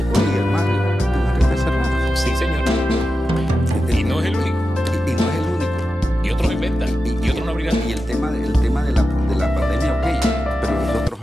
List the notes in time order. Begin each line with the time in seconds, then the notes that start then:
Already playing: A#1 A#2 F3 A#3 D4 F4 A#4
0.14 G2 F3 G3 B3 D4 F4 G4 A#4 B4, snare, clap, closed hi-hat
0.23 B4
0.57 closed hi-hat
0.98 B1 G4, closed hi-hat
1.39 C2 C3 E3 G3 C4 E4 G4 C5, kick, closed hi-hat
1.84 closed hi-hat
2.25 closed hi-hat
2.65 C4 E4 G4, snare, clap
2.89 snare
3.29 mid tom
3.49 E2, mid tom
3.70 floor tom
3.91 F2 F3 G3 A3 C4 D4 A4, kick, closed hi-hat
4.34 A4, closed hi-hat
4.76 C5, closed hi-hat
5.18 A4, snare, closed hi-hat
5.60 C5, closed hi-hat
6.02 A1, kick, closed hi-hat
6.44 A#1 F3 A3 C4 D4 G#4, kick, closed hi-hat
6.53 A4
6.86 closed hi-hat
7.28 kick, closed hi-hat
7.70 snare, closed hi-hat
8.11 A3 C4 D4, closed hi-hat
8.55 B1, kick, closed hi-hat
8.96 C2 E3 G3 A#3 C4 D4 E4 A4, kick, closed hi-hat
9.04 A#4
9.39 E5, closed hi-hat
9.62 D5
9.80 E5, closed hi-hat
10.03 F5
10.22 E5, snare, clap, closed hi-hat
10.46 D5
10.64 E3 A#3 D4, closed hi-hat
10.68 E5
10.88 D5